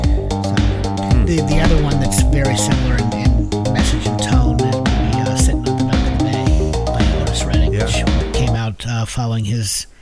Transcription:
<<
  \new Staff \with { instrumentName = "Synth arpeggio sound" } { \time 4/4 \key ees \major \tempo 4 = 112 d'16 g'16 bes'16 d''16 d'16 g'16 bes'16 d''16 d'16 g'16 bes'16 d''16 d'16 g'16 bes'16 d''16 | c'16 ees'16 aes'16 c''16 c'16 ees'16 aes'16 c''16 c'16 ees'16 aes'16 c''16 c'16 ees'16 aes'16 c''16 | c'16 ees'16 g'16 c''16 c'16 ees'16 g'16 c''16 c'16 ees'16 g'16 c'16 c'16 c'16 ees'16 g'16 | ees'16 g'16 bes'16 ees''16 ees'16 g'16 bes'16 ees''16 ees'16 g'16 bes'16 ees''16 ees'16 g'16 bes'16 ees''16 | }
  \new Staff \with { instrumentName = "Picked electric bass" } { \clef bass \time 4/4 \key ees \major g,,8 g,16 g,16 g,,8 g,16 g,16 g,,16 r16 g,16 g,16 g,,16 r16 g,16 g,16 | aes,,8 aes,16 aes,16 aes,,8 aes,16 aes,16 aes,,16 r16 aes,16 aes,16 aes,,16 r16 aes,16 aes,16 | c,8 c16 c16 c,8 c16 c16 c,16 r16 c16 c16 c,8 c16 c16 | ees,8 bes,,16 bes,,16 ees,8 bes,,16 bes,,16 ees,16 r16 bes,,16 bes,,16 ees,16 r16 bes,,16 bes,,16 | }
  \new DrumStaff \with { instrumentName = "Drums" } \drummode { \time 4/4 <hh bd>8 hh16 hh16 <hh bd sn>8 hh16 hh16 <hh bd>8 hh16 hh16 <hh bd sn>16 hh16 hh16 hh16 | <hh bd>8 hh16 hh16 <hh bd sn>8 hh16 hh16 <hh bd>8 hh16 hh16 <hh bd sn>16 hh16 hh16 hh16 | <hh bd>8 hh16 hh16 <hh bd sn>8 hh16 hh16 <hh bd>8 hh16 hh16 <hh bd sn>16 hh16 hh16 hh16 | <hh bd>8 hh16 hh16 <hh bd sn>8 hh16 hh16 <hh bd>8 hh16 hh16 <hh bd sn>16 hh16 hh16 hh16 | }
>>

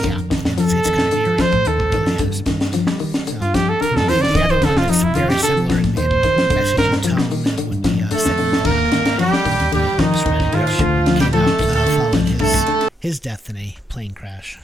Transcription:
<<
  \new Staff \with { instrumentName = "Trumpet" } { \time 4/4 \key f \mixolydian \tempo 4 = 112 r4 a'4. c''8 a'4 | r2 r16 f'16 g'16 a'16 bes'16 a'16 c''16 d''16 | ees''16 c''16 a'16 f'16 ees'16 e'16 f'16 g'16 a'8 r8 c''4~ | c''8 bes'8 r2. |
r1 | r1 | }
  \new Staff \with { instrumentName = "Horn section" } { \time 4/4 \key f \mixolydian r1 | r1 | r1 | r2. <a a'>4 |
<bes bes'>4 <g g'>4 <g g'>8 <ees ees'>4 <f f'>8~ | <f f'>8. <g g'>16 <a a'>8. <a a'>8. r8 <a a'>4 | }
  \new Staff \with { instrumentName = "Clean electric guitar" } { \clef bass \time 4/4 \key f \mixolydian d8 ees8 f8 ees8 d8 f8 ees8 ees8 | d8 ees8 f8 ees8 d8 f8 d8 d8 | d8 ees8 f8 ees8 d8 f8 ees8 ees8 | d8 ees8 f8 ees8 d8 f8 d8 d8 |
d8 ees8 f8 ees8 d8 f8 ees8 ees8 | d8 f8 f8 ees8 d8 f8 d8 d8 | }
  \new Staff \with { instrumentName = "Fingered electric bass" } { \clef bass \time 4/4 \key f \mixolydian f,8. f,8 f,16 f,8 r16 f16 r16 a,16 ees,8 r16 f16 | g,8 g,8. g4 g,8. r16 f,8. | f,8. f,8 f,16 f,8 r16 f16 r16 a,16 ees,8 r16 f16 | g,8 g,8. g4 g,8. r16 f,8. |
ees,8 r4 bes,,16 ees,16 ees,16 r16 ees8 ees,8 ees8 | d,4. c,16 d,16 d16 r16 c,8 c,8 r8 | }
  \new DrumStaff \with { instrumentName = "Drums" } \drummode { \time 4/4 <hh bd>16 hh16 <hh bd sn>16 sn16 <hh sn>8 hh16 <hh sn>16 hh16 hh16 <hh bd sn>16 <hh bd>16 hh16 bd16 <hh bd>16 <hh sn>16 | <hh bd>8 <hh bd sn>16 <hh sn>16 <hh sn>16 sn16 hho16 <hh sn>16 hh16 hh16 <hh bd sn>8 hh16 sn16 <hho sn>16 sn16 | <hh bd>16 hh16 <hh bd sn>16 sn16 hh8 hh16 <hh sn>16 hh16 hh16 <hh bd sn>16 <hh bd sn>16 hh16 bd16 <hh bd sn>16 <hh sn>16 | <hh bd>8 <hh bd sn>16 <hh sn>16 hh16 sn16 hho16 <hh sn>16 hh16 hh16 <hh bd sn>8 hh16 sn16 hho16 sn16 |
<cymc bd>8 <rb sn>16 <rb sn>16 <rb sn>16 sn16 <hho bd sn>16 <rb sn>16 rb8 <bd rb sn>16 rb16 <bd rb>16 <bd sn>16 rb16 rb16 | <bd rb>8 <rb sn>16 <rb sn>16 rb16 sn16 <hho bd>16 rb16 rb8 <bd rb sn>16 <rb sn>16 <bd rb>16 bd16 rb16 <rb sn>16 | }
>>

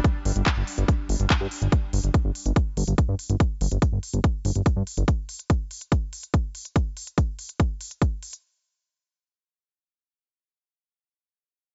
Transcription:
<<
  \new Staff \with { instrumentName = "Synth texture" } { \time 4/4 \key c \minor \tempo 4 = 143 <g d'>1 | r1 | r1 | r1 |
r1 | r1 | r1 | }
  \new Staff \with { instrumentName = "Analog synth bass" } { \clef bass \time 4/4 \key c \minor r8 g,,16 g,,16 r16 g,,16 r16 g,,16 r8 g,,16 g,,16 r16 g,16 r16 g,,16 | r8 g,,16 g,,16 r16 g,,16 r16 g,,16 r8 g,,16 g,,16 r16 g,16 r16 g,,16 | r8 g,,16 g,,16 r16 g,,16 r16 g,,16 r8 g,,16 g,,16 r16 g,16 r16 g,,16 | r1 |
r1 | r1 | r1 | }
  \new DrumStaff \with { instrumentName = "Drums" } \drummode { \time 4/4 <hh bd>8 hho16 hh16 <hc hh bd>8 hho16 hh16 <hh bd>8 hho16 hh16 <hc hh bd>8 hho16 hh16 | <hh bd>8 hho16 hh16 <hh bd>8 hho16 hh16 <hh bd>8 hho16 hh16 <hh bd>8 hho16 hh16 | <hh bd>8 hho16 hh16 <hh bd>8 hho16 hh16 <hh bd>8 hho16 hh16 <hh bd>8 hho16 hh16 | <hh bd>8 hho16 hh16 <hh bd>8 hho16 hh16 <hh bd>8 hho16 hh16 <hh bd>8 hho16 hh16 |
<hh bd>8 hho16 hh16 <hh bd>8 hho16 hh16 <hh bd>8 hho16 hh16 <hh bd>8 hho16 hh16 | r4 r4 r4 r4 | r4 r4 r4 r4 | }
>>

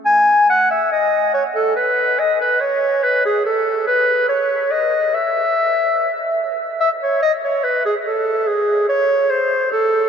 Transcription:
\new Staff \with { instrumentName = "Clarinet" } { \time 4/4 \key e \major \tempo 4 = 72 gis''8 fis''16 e''16 dis''8 cis''16 a'16 b'8 dis''16 b'16 cis''8 b'16 gis'16 | a'8 b'8 cis''8 dis''8 e''4. r8 | e''16 cis''16 dis''16 cis''16 b'16 gis'16 a'8 gis'8 cis''8 c''8 a'8 | }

